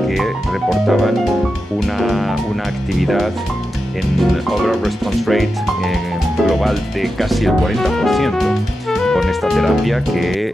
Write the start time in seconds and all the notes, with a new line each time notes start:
Already playing: C2
0.16 C3 C6, kick, hi-hat pedal, ride
0.35 A#5
0.43 B2 B5, kick, ride
0.61 F#5
0.71 G#2 D#5, kick, hi-hat pedal, ride
0.87 G#3 C4 C#4 F4 B4
0.99 A#2 C#5, kick, ride
1.15 F5, ride
1.26 F#2 G#3 C4 C#4 F4 G#5, kick, hi-hat pedal, ride
1.43 C#6, kick
1.55 F2, kick, ride
1.82 D#2, kick, hi-hat pedal, ride
1.98 A3 A#3 D4 F4, ride
2.09 D2, kick, ride
2.29 A5
2.37 A#1 A#5, kick, hi-hat pedal, ride
2.64 C2, kick, ride
2.91 C#2, kick, hi-hat pedal, ride
3.08 G#3 C4 D#4 F4
3.19 F2, kick, ride
3.36 A#5, snare
3.46 A#1 C6, kick, hi-hat pedal, ride
3.63 ride
3.74 C2, kick, ride
4.02 C#2, kick, hi-hat pedal, ride
4.18 F#3 A#3 C#4 F4, snare, ride
4.29 D#2, kick, ride
4.39 snare
4.47 C6, snare
4.57 F2 F#3 A#3 C#4 F4 C#6, kick, hi-hat pedal, ride
4.74 ride
4.84 G#2, kick, ride
5.00 muted upright bass stroke, snare
5.12 A#2, kick, hi-hat pedal, ride
5.27 G#3 C4 D#4 F4, muted upright bass stroke
5.39 G#2, kick, ride
5.56 G#5
5.67 F#2 C6, kick, hi-hat pedal, ride
5.83 A5, ride
5.94 F2 A#5, kick, ride
6.12 A5
6.20 D#2 G5, kick, hi-hat pedal, ride
6.25 G#5
6.37 A3 C#4 E4 G#4 E5, ride
6.48 C#2, kick, ride
6.65 snare
6.76 A1, kick, hi-hat pedal, ride
6.92 ride
7.03 B1, snare
7.12 A1
7.19 G1, snare
7.31 G1, snare, hi-hat pedal
7.46 E2 G#3 C#4 D#4 F#4, floor tom
7.58 E2, kick, crash
7.74 F#4, snare, ride
7.85 D#2, kick, hi-hat pedal, ride
7.89 A#4
8.02 G#3 B3 C#4 D#4 F#4 G#4
8.13 E2, kick, ride
8.32 F#4
8.40 G#2, kick, hi-hat pedal, ride
8.56 ride
8.67 B2, kick, ride
8.86 A4
8.95 F#2 B4, kick, hi-hat pedal, ride
9.05 D2
9.15 B1 A#4
9.22 E2, kick, ride
9.42 G#4
9.50 D2, kick, hi-hat pedal, ride
9.67 A3 B3 C#4 E4 G#4, ride
9.78 C#2, kick, ride
10.06 B1 A3 B3 C#4 E4 G#4, kick, hi-hat pedal, ride
10.22 ride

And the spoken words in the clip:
que reportaban una, una actividad en overall response rate global de casi el 40% con esta terapia que